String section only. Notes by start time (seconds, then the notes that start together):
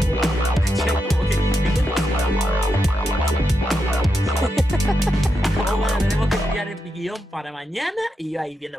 Already playing: G3 D4 A4 B4
6.32 E3 E4 G4 B4